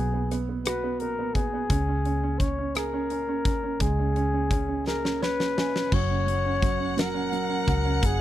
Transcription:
0.00 1.66 B1 medium
0.00 1.66 F#3 medium
0.00 0.14 B3 medium
0.00 0.62 F#4 medium
0.00 0.38 G#4 medium
0.14 0.30 B3 soft
0.31 0.48 B3 medium
0.31 cross-stick soft
0.31 closed hi-hat soft
0.49 0.82 B3 soft
0.65 1.68 F#4 medium
0.65 1.01 B4 medium
0.65 cross-stick loud
0.65 closed hi-hat medium
0.84 1.00 B3 medium
1.00 1.18 B3 soft
1.00 1.36 A#4 medium
1.00 closed hi-hat soft
1.19 1.35 B3 medium
1.34 1.52 B3 soft
1.34 2.41 G#4 medium
1.34 kick medium
1.34 closed hi-hat soft
1.54 1.70 B3 soft
1.70 3.76 C#2 medium
1.70 1.87 C#4 medium
1.70 kick loud
1.70 closed hi-hat medium
1.89 2.04 C#4 medium
2.05 2.22 C#4 medium
2.05 closed hi-hat soft
2.23 2.40 C#4 medium
2.39 2.57 C#4 medium
2.39 2.77 C#5 medium
2.39 kick medium
2.39 closed hi-hat medium
2.59 2.92 C#4 medium
2.75 4.82 G#4 medium
2.75 3.83 A#4 medium
2.75 cross-stick loud
2.75 closed hi-hat medium
2.94 3.10 C#4 medium
3.10 3.27 C#4 soft
3.10 closed hi-hat soft
3.29 3.45 C#4 medium
3.45 3.62 C#4 medium
3.45 kick loud
3.45 closed hi-hat soft
3.63 3.97 C#4 soft
3.80 5.88 C#2 loud
3.80 5.88 G#3 medium
3.80 4.86 G#4 medium
3.80 kick loud
3.80 closed hi-hat medium
3.99 4.14 C#4 soft
4.16 4.32 C#4 medium
4.16 closed hi-hat soft
4.34 4.50 C#4 soft
4.51 4.67 C#4 medium
4.51 kick loud
4.51 cross-stick soft
4.51 closed hi-hat medium
4.68 5.03 C#4 soft
4.87 5.89 G#4 medium
4.87 5.19 A#4 medium
4.87 snare medium
5.05 5.21 C#4 medium
5.05 snare medium
5.22 5.39 C#4 soft
5.22 5.95 B4 loud
5.22 5.55 C#5 medium
5.22 snare medium
5.40 5.57 C#4 soft
5.40 snare medium
5.58 5.74 C#4 medium
5.58 5.90 G#5 medium
5.58 snare medium
5.76 5.92 C#4 medium
5.76 snare medium
5.92 7.64 F#1 medium
5.92 6.25 F#3 medium
5.92 7.01 C#5 loud
5.92 8.21 F#5 loud
5.92 kick loud
5.92 crash loud
6.10 6.44 C#4 soft
6.27 6.61 F#3 soft
6.27 closed hi-hat medium
6.45 6.78 C#4 medium
6.62 6.96 F#3 medium
6.62 kick loud
6.62 closed hi-hat medium
6.80 7.13 C#4 medium
6.97 7.31 F#3 medium
6.97 8.07 A#4 loud
6.97 snare loud
6.97 closed hi-hat medium
7.14 7.48 C#4 medium
7.32 7.66 F#3 medium
7.32 closed hi-hat soft
7.50 7.83 C#4 medium
7.67 8.01 C#2 medium
7.67 8.21 F#3 medium
7.67 kick loud
7.67 closed hi-hat soft
7.85 8.17 C#4 medium
8.02 8.21 F#1 loud
8.02 8.21 C#3 medium
8.02 8.21 G#4 loud
8.02 kick loud
8.02 closed hi-hat medium

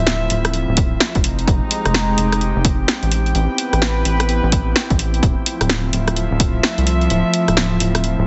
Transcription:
0.00 0.29 D1 loud
0.00 2.00 F3 medium
0.00 1.21 A3 medium
0.00 8.26 C4 medium
0.00 1.21 E4 medium
0.00 1.21 F4 medium
0.00 1.24 E5 medium
0.07 snare loud
0.30 0.66 D1 medium
0.30 open hi-hat medium
0.45 cross-stick medium
0.45 closed hi-hat medium
0.54 closed hi-hat medium
0.68 0.99 D1 loud
0.77 kick loud
0.77 open hi-hat loud
1.00 snare loud
1.00 closed hi-hat medium
1.15 1.46 F1 medium
1.15 kick loud
1.15 closed hi-hat soft
1.24 3.10 G#3 medium
1.24 3.10 D#4 medium
1.24 3.12 D#4 medium
1.24 5.19 G4 medium
1.24 open hi-hat medium
1.39 closed hi-hat soft
1.47 1.61 F1 loud
1.47 3.12 G#3 medium
1.47 kick loud
1.47 closed hi-hat medium
1.71 open hi-hat loud
1.85 2.16 F1 medium
1.85 cross-stick medium
1.85 closed hi-hat medium
1.94 6.39 G5 medium
1.94 snare loud
2.18 2.53 F1 medium
2.18 open hi-hat medium
2.32 cross-stick medium
2.32 closed hi-hat medium
2.41 closed hi-hat medium
2.56 2.87 F1 loud
2.65 kick loud
2.65 open hi-hat loud
2.88 snare loud
2.88 closed hi-hat medium
3.03 3.33 A1 medium
3.03 closed hi-hat soft
3.11 5.20 B3 medium
3.11 8.26 E4 medium
3.11 open hi-hat medium
3.26 closed hi-hat soft
3.35 3.48 A1 loud
3.35 closed hi-hat medium
3.40 5.23 B4 medium
3.58 open hi-hat loud
3.73 4.04 A1 medium
3.73 cross-stick medium
3.73 closed hi-hat medium
3.82 snare loud
4.05 4.41 A1 medium
4.05 open hi-hat medium
4.20 cross-stick medium
4.20 closed hi-hat medium
4.29 closed hi-hat medium
4.43 4.74 A1 loud
4.52 kick loud
4.52 open hi-hat loud
4.76 snare loud
4.76 closed hi-hat medium
4.90 5.21 A1 medium
4.90 kick loud
4.90 closed hi-hat medium
4.99 open hi-hat medium
5.14 closed hi-hat soft
5.22 5.36 D1 medium
5.22 8.26 A3 medium
5.22 8.26 F4 medium
5.22 kick loud
5.22 closed hi-hat medium
5.46 8.26 F3 medium
5.46 open hi-hat loud
5.61 5.91 D1 loud
5.61 cross-stick medium
5.61 closed hi-hat medium
5.70 snare loud
5.91 6.28 D1 medium
5.91 8.26 E5 medium
5.91 open hi-hat medium
6.08 cross-stick medium
6.08 closed hi-hat medium
6.16 closed hi-hat medium
6.31 6.62 D1 loud
6.40 kick loud
6.40 open hi-hat loud
6.63 snare loud
6.63 closed hi-hat medium
6.78 7.09 C2 medium
6.78 closed hi-hat medium
6.87 open hi-hat medium
7.01 closed hi-hat soft
7.10 7.23 D1 loud
7.10 closed hi-hat medium
7.34 open hi-hat loud
7.48 7.79 D1 medium
7.48 cross-stick medium
7.48 closed hi-hat medium
7.57 snare loud
7.80 8.16 D1 medium
7.80 open hi-hat medium
7.95 cross-stick medium
7.95 closed hi-hat medium
8.04 closed hi-hat medium
8.18 8.26 D1 loud

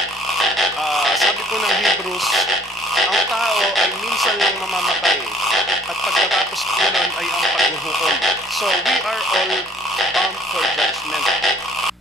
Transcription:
0.09 long guiro medium
0.40 short guiro medium
0.57 short guiro medium
0.72 long guiro medium
1.05 short guiro medium
1.20 short guiro medium
1.36 long guiro medium
1.69 short guiro medium
1.84 short guiro medium
2.00 long guiro medium
2.32 short guiro medium
2.48 short guiro medium
2.64 long guiro medium
2.96 short guiro medium
3.12 short guiro medium
3.28 long guiro medium
3.59 short guiro medium
3.75 short guiro medium
3.92 long guiro medium
4.24 short guiro medium
4.40 short guiro medium
4.56 long guiro medium
4.88 short guiro medium
5.04 short guiro medium
5.20 long guiro medium
5.51 short guiro medium
5.68 short guiro medium
5.84 long guiro medium
6.15 short guiro medium
6.31 short guiro medium
6.47 long guiro medium
6.79 short guiro medium
6.94 short guiro medium
7.10 long guiro medium
7.43 short guiro medium
7.58 short guiro medium
7.74 long guiro medium
8.06 short guiro medium
8.22 short guiro medium
8.37 long guiro medium
8.69 short guiro medium
8.86 short guiro medium
9.01 long guiro medium
9.33 short guiro medium
9.49 short guiro medium
9.66 long guiro medium
9.98 short guiro medium
10.14 short guiro medium
10.31 long guiro medium
10.62 short guiro medium
10.78 short guiro medium
10.94 long guiro medium
11.26 short guiro medium
11.42 short guiro medium
11.58 long guiro medium

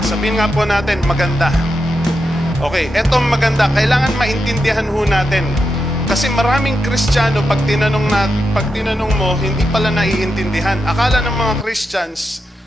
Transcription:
0.01 0.50 G#1 medium
0.01 0.51 G#2 loud
0.01 snare loud
0.01 ride loud
0.52 1.00 C#1 medium
0.52 0.93 C#2 medium
0.52 ride medium
1.03 1.50 C#1 medium
1.03 1.52 C#2 loud
1.03 kick loud
1.03 ride medium
1.53 2.51 E1 medium
1.53 2.53 E2 loud
1.53 kick loud
1.53 ride medium
2.04 snare loud
2.04 ride medium
2.54 3.02 C#1 medium
2.54 2.95 C#2 medium
2.54 ride medium
2.83 snare soft
3.05 4.02 C#1 loud
3.05 4.04 C#2 loud
3.05 kick loud
3.05 ride loud
3.56 ride medium
4.06 4.53 G#1 medium
4.06 4.55 G#2 loud
4.06 snare loud
4.06 ride loud
4.56 5.04 C#1 medium
4.56 4.97 C#2 medium
4.56 ride medium
5.06 5.54 C#1 loud
5.06 5.55 C#2 loud
5.06 kick loud
5.06 ride loud
5.57 6.04 E1 medium
5.57 6.06 E2 loud
5.57 kick loud
5.57 ride medium
6.06 7.05 G#1 medium
6.06 7.06 G#2 loud
6.06 snare loud
6.06 ride loud
6.58 ride medium
7.07 8.05 C#1 loud
7.07 8.07 C#2 loud
7.07 kick loud
7.07 ride loud
7.59 ride medium
8.09 8.56 G#1 medium
8.09 8.58 G#2 loud
8.09 snare loud
8.09 ride loud
8.60 9.06 C#1 medium
8.60 9.00 C#2 medium
8.60 ride medium
9.09 9.57 C#1 medium
9.09 9.58 C#2 loud
9.09 kick loud
9.09 ride medium
9.59 10.07 E1 medium
9.59 10.08 E2 loud
9.59 kick loud
9.59 ride medium
10.10 11.07 G#1 medium
10.10 11.09 G#2 loud
10.10 snare loud
10.10 ride loud
10.61 ride medium
10.89 snare soft
11.10 11.61 C#1 loud
11.10 11.61 C#2 medium
11.10 kick loud
11.10 ride medium

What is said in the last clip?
Sabihin nga po natin, maganda. Okay, ito ang maganda. Kailangan maintindihan ho natin. Kasi maraming Kristiyano, pag tinanong, na, pag tinanong mo, hindi pala naiintindihan. Akala ng mga Christians,